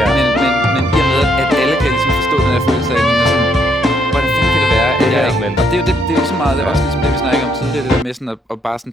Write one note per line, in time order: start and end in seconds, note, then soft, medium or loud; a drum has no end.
0.00 0.90 D3 medium
0.00 0.90 A#3 medium
0.00 0.90 F4 medium
0.00 0.32 A#4 medium
0.00 0.32 A#5 medium
0.06 0.51 C2 medium
0.06 0.27 D4 medium
0.06 0.27 F4 medium
0.06 0.27 A#4 medium
0.06 0.37 D5 loud
0.06 kick medium
0.06 closed hi-hat medium
0.34 0.76 D4 medium
0.34 0.76 F4 medium
0.34 0.76 A#4 medium
0.34 0.92 D5 medium
0.34 0.79 F5 loud
0.34 0.92 D6 medium
0.34 snare medium
0.64 0.87 A#1 medium
0.64 mid tom loud
0.79 floor tom loud
0.93 1.22 F1 loud
0.93 5.54 F3 medium
0.93 1.34 C4 loud
0.93 5.54 C4 medium
0.93 1.34 F4 medium
0.93 1.35 A4 loud
0.93 5.54 A4 medium
0.93 4.38 C5 medium
0.93 1.21 C5 loud
0.93 4.38 C6 medium
0.93 kick loud
0.93 crash medium
1.21 1.67 C2 medium
1.21 1.52 F5 loud
1.21 kick loud
1.21 closed hi-hat medium
1.49 1.92 C4 medium
1.49 1.92 F4 medium
1.49 1.92 A4 medium
1.49 1.80 D5 loud
1.49 snare loud
1.49 closed hi-hat medium
1.67 snare soft
1.80 2.14 A1 medium
1.80 2.64 C5 loud
1.80 kick loud
1.80 closed hi-hat loud
2.08 2.30 C4 medium
2.08 2.30 F4 medium
2.08 2.30 A4 medium
2.08 kick medium
2.08 closed hi-hat medium
2.37 2.50 G1 medium
2.37 2.59 C4 medium
2.37 2.59 F4 medium
2.37 2.59 A4 medium
2.37 kick loud
2.37 snare soft
2.37 closed hi-hat medium
2.53 2.64 F1 loud
2.67 2.90 D#2 loud
2.67 3.09 C4 medium
2.67 3.09 F4 medium
2.67 3.09 A4 medium
2.67 snare loud
2.67 closed hi-hat loud
2.84 snare soft
2.96 3.19 E1 medium
2.96 3.50 D5 loud
2.96 closed hi-hat medium
3.25 3.48 F1 loud
3.25 3.67 C4 loud
3.25 3.67 F4 medium
3.25 3.67 A4 loud
3.25 closed hi-hat loud
3.54 3.83 C2 loud
3.54 3.85 D5 loud
3.54 kick loud
3.54 closed hi-hat medium
3.83 4.17 A#1 medium
3.83 4.25 C4 medium
3.83 4.25 F4 medium
3.83 4.25 A4 medium
3.83 4.12 C5 medium
3.83 snare loud
3.83 closed hi-hat medium
4.12 5.25 C5 loud
4.12 kick loud
4.12 closed hi-hat medium
4.27 4.39 A1 medium
4.41 4.65 G1 loud
4.41 4.62 C4 medium
4.41 4.63 F4 medium
4.41 5.55 A4 medium
4.41 4.63 A4 medium
4.41 5.55 A5 medium
4.41 kick medium
4.41 closed hi-hat medium
4.70 4.93 F1 medium
4.70 4.91 C4 medium
4.70 4.92 F4 medium
4.70 4.92 A4 medium
4.70 kick medium
4.70 closed hi-hat medium
4.99 5.22 G#1 loud
4.99 5.41 C4 medium
4.99 5.41 F4 medium
4.99 5.07 G#4 medium
4.99 snare loud
4.99 closed hi-hat loud
5.06 5.45 A4 medium
5.16 snare soft
5.29 5.51 A1 medium
5.29 closed hi-hat medium
5.57 5.81 A#1 loud
5.57 7.88 D3 medium
5.57 7.88 A#3 medium
5.57 5.99 D4 loud
5.57 5.99 F4 loud
5.57 7.88 F4 medium
5.57 5.99 A#4 loud
5.57 6.72 A#4 medium
5.57 6.72 A#5 medium
5.57 kick loud
5.57 closed hi-hat loud
5.86 6.32 F2 loud
5.86 kick medium
5.86 closed hi-hat medium
6.15 6.57 D4 loud
6.15 6.57 F4 medium
6.15 6.57 A#4 loud
6.15 snare loud
6.15 closed hi-hat medium
6.32 snare soft
6.45 6.68 E2 medium
6.45 kick loud
6.45 closed hi-hat medium
6.73 6.97 D2 loud
6.73 6.95 D4 medium
6.73 6.95 F4 medium
6.73 7.89 G4 medium
6.73 6.95 A#4 medium
6.73 7.89 G5 loud
6.73 kick medium
6.73 closed hi-hat loud
7.02 7.48 C2 medium
7.02 7.24 D4 medium
7.02 7.24 F4 medium
7.02 7.24 A#4 medium
7.02 kick loud
7.02 snare soft
7.02 closed hi-hat medium
7.32 7.74 D4 medium
7.32 7.74 F4 medium
7.32 7.74 A#4 loud
7.32 snare loud
7.32 closed hi-hat loud
7.61 7.84 A#1 medium
7.61 open hi-hat medium
7.90 8.02 F1 loud
7.90 8.02 F3 medium
7.90 8.02 C4 loud
7.90 8.02 C4 medium
7.90 8.02 F4 loud
7.90 8.02 A4 loud
7.90 8.02 A4 medium
7.90 8.02 F5 medium
7.90 kick loud
7.90 snare loud
7.90 crash medium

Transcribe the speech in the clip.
Ja. Men, men, men i og med, at alle kan ligesom forstå den der følelse af, men er sådan, hvordan fanden kan det være, at Det jeg her, ikke... men- Og det er jo det, det er ligesom meget, Ja. også ligesom det, vi snakkede om tidligere, det der med sådan at, at bare sådan